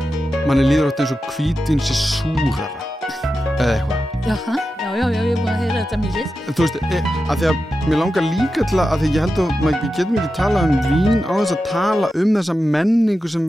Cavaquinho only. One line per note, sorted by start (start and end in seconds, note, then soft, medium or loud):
0.01 0.07 D#4 medium
0.01 0.08 G#4 medium
0.01 0.08 A#4 medium
0.12 0.26 D#4 medium
0.12 0.26 G#4 soft
0.12 0.26 A#4 medium
0.32 0.53 D#4 medium
0.32 0.54 G#4 medium
0.32 0.54 A#4 medium
0.66 0.74 E4 medium
0.66 0.74 G#4 medium
0.66 0.74 C#5 medium
0.78 0.92 E4 medium
0.78 0.92 G#4 medium
0.78 0.92 C#5 medium
1.00 1.14 E4 medium
1.00 1.15 G#4 medium
1.00 1.15 C#5 medium
1.23 1.44 E4 medium
1.23 1.44 G#4 soft
1.23 1.44 C#5 medium
1.56 1.70 E4 medium
1.56 1.70 G#4 medium
1.56 1.71 A#4 medium
1.79 1.86 E4 medium
1.79 1.86 G#4 medium
1.79 1.86 D#5 medium
1.89 2.03 E4 medium
1.89 2.04 G#4 medium
1.89 2.04 C#5 medium
1.89 2.32 G#5 soft
2.11 2.32 E4 medium
2.11 2.33 G#4 medium
2.11 2.33 C#5 medium
2.46 2.53 F#4 medium
2.46 2.53 A#4 medium
2.46 2.53 C#5 medium
2.56 2.71 F#4 medium
2.56 2.71 A#4 soft
2.56 2.71 C#5 medium
2.79 2.93 F#4 medium
2.79 2.94 A#4 medium
2.79 2.94 D#5 medium
3.01 3.22 F#4 medium
3.01 3.22 A#4 medium
3.01 3.23 C#5 medium
3.35 3.49 F#4 medium
3.35 3.49 A#4 medium
3.35 3.49 C#5 medium
3.57 3.64 F#4 medium
3.57 3.65 A#4 medium
3.57 3.65 C#5 medium
3.67 3.82 F#4 medium
3.67 3.82 A#4 medium
3.67 3.82 C#5 medium
3.90 4.11 F#4 medium
3.90 4.11 A#4 medium
3.90 4.11 C#5 medium
4.22 4.31 D#4 soft
4.22 4.31 F#4 medium
4.22 4.31 B4 medium
4.34 4.49 D#4 medium
4.34 4.49 F#4 soft
4.34 4.49 A#4 medium
4.57 4.71 D#4 medium
4.57 4.71 F#4 medium
4.57 4.72 B4 medium
4.79 5.00 D#4 medium
4.79 5.01 F#4 medium
4.79 5.01 B4 medium
5.13 5.27 D#4 medium
5.13 5.28 F#4 soft
5.13 5.28 B4 medium
5.35 5.43 D#4 medium
5.35 5.43 F#4 medium
5.35 5.43 A#4 medium
5.47 5.61 D#4 medium
5.47 5.61 F#4 medium
5.47 5.61 B4 medium
5.69 5.90 D#4 medium
5.69 5.90 F#4 soft
5.69 5.90 B4 medium
6.02 6.10 D#4 medium
6.02 6.10 G#4 medium
6.02 6.10 A#4 medium
6.13 6.27 D#4 medium
6.13 6.28 G#4 soft
6.13 6.28 A#4 medium
6.36 6.50 D#4 medium
6.36 6.50 G#4 medium
6.36 6.51 A#4 medium
6.58 6.79 D#4 medium
6.58 6.79 G#4 soft
6.58 6.80 A#4 medium
6.92 7.06 D#4 medium
6.92 7.06 G#4 medium
6.92 7.06 A#4 medium
7.14 7.21 D#4 medium
7.14 7.22 G#4 medium
7.14 7.22 A#4 medium
7.25 7.39 D#4 medium
7.25 7.40 G#4 medium
7.25 7.40 A#4 medium
7.48 7.68 D#4 medium
7.48 7.69 G#4 medium
7.48 7.69 A#4 medium
7.81 7.88 E4 medium
7.81 7.88 G#4 medium
7.81 7.89 C#5 medium
7.91 8.06 E4 medium
7.91 8.06 G#4 medium
7.91 8.07 C#5 medium
8.15 8.29 E4 medium
8.15 8.29 G#4 medium
8.15 8.29 C#5 medium
8.38 8.58 E4 medium
8.38 8.58 G#4 medium
8.38 8.58 C#5 medium
8.71 8.85 E4 medium
8.71 8.85 G#4 medium
8.71 8.86 C#5 medium
8.93 9.00 E4 medium
8.93 9.00 G#4 medium
8.93 9.00 A#4 medium
9.05 9.19 E4 medium
9.05 9.19 G#4 soft
9.05 9.19 D#5 medium
9.27 9.47 E4 medium
9.27 9.48 G#4 medium
9.27 9.48 D#5 medium
9.62 9.68 F#4 medium
9.62 9.68 A#4 medium
9.62 9.68 C#5 medium
9.73 9.86 F#4 medium
9.73 9.86 A#4 medium
9.73 9.86 C#5 medium
9.94 10.07 F#4 medium
9.94 10.07 A#4 medium
9.94 10.08 C#5 medium
10.16 10.36 F#4 medium
10.16 10.37 A#4 medium
10.16 10.37 C#5 medium
10.50 10.63 F#4 medium
10.50 10.64 A#4 medium
10.50 10.64 E5 medium
10.72 10.78 F#4 medium
10.72 10.79 A#4 medium
10.72 10.79 C#5 medium
10.83 10.96 F#4 medium
10.83 10.97 A#4 medium
10.83 10.97 C#5 medium
11.05 11.25 F#4 medium
11.05 11.25 A#4 medium
11.05 11.25 D#5 medium
11.38 11.45 F#4 medium
11.38 11.45 A#4 medium
11.38 11.45 D#5 medium
11.48 11.62 F#4 medium
11.48 11.62 A#4 medium
11.48 11.63 C#5 medium
11.69 11.84 F#4 medium
11.69 11.84 A#4 medium
11.69 11.84 C#5 medium
11.92 12.11 F#4 medium
11.92 12.11 A#4 medium
11.92 12.11 C#5 medium